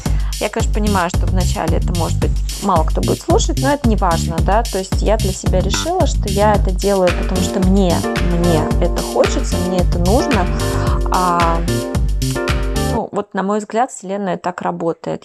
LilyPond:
<<
  \new Staff \with { instrumentName = "Tine electric piano" } { \time 4/4 \key g \minor \tempo 4 = 111 r1 | r1 | r1 | r4 <bes f' g' a' d''>16 r16 <bes f' g' a' d''>8 r8. <bes f' g' a' d''>8. <bes f' g' a' d''>8~ |
<bes f' g' a' d''>4 <bes f' g' a' d''>16 r16 <bes f' g' a' d''>8 r8. <bes f' g' a' d''>8. <c' f' g' bes' d''>8~ | <c' f' g' bes' d''>4 <c' f' g' bes' d''>16 r16 <c' f' g' bes' d''>8 r8. <c' f' g' bes' d''>8. <c' d' g' a' d''>8 | }
  \new Staff \with { instrumentName = "Fingered electric bass" } { \clef bass \time 4/4 \key g \minor g,,16 r4 r16 f,16 r16 g,,8 c,16 r16 f,16 d,16 g,,16 g,,16 | c,16 r4 r16 bes,16 r16 c,16 r16 c16 r16 c,16 r16 d,16 r16 | d,16 r4 r16 c,16 r16 d,8 g,16 r16 c,16 a,,16 d,16 d,16 | g,,16 r4 r16 f,16 r16 g,,16 r16 g,16 r16 g,,16 r16 g,,16 r16 |
g,,16 r4 r16 f,16 r16 g,,8 c,16 r16 f,16 d,16 g,,16 g,,16 | c,16 r4 r16 bes,16 r16 c,16 r16 c16 r16 c,16 r16 d,16 r16 | }
  \new DrumStaff \with { instrumentName = "Drums" } \drummode { \time 4/4 <hh bd>16 hh16 hho16 hh16 <hh bd>16 hh16 hho16 hh16 <hh bd>16 <hh bd>16 hho16 hh16 <hh bd>16 hh16 hho16 hh16 | <hh bd>16 hh16 hho16 hh16 <hh bd>16 hh16 hho16 hh16 <hh bd>16 hh16 hho16 hh16 <hh bd>16 hh16 hho16 hh16 | <hh bd>16 hh16 hho16 hh16 <hh bd>16 hh16 hho16 hh16 <hh bd>16 <hh bd>16 hho16 hh16 <hh bd>16 hh16 hho16 hh16 | <hh bd>16 hh16 hho16 hh16 <hc hh bd>16 hh16 hho16 hh16 <hh bd>16 hh16 hho16 hh16 <hc hh bd>16 hh16 hho16 hh16 |
<hh bd>16 hh16 hho16 hh16 <hc hh bd>16 hh16 hho16 hh16 <hh bd>16 <hh bd>16 hho16 hh16 <hc hh bd>16 hh16 hho16 hh16 | <hh bd>16 hh16 hho16 hh16 <hc hh bd>16 hh16 hho16 hh16 <hh bd>16 hh16 hho16 hh16 <hc hh bd>16 hh16 hho16 hh16 | }
>>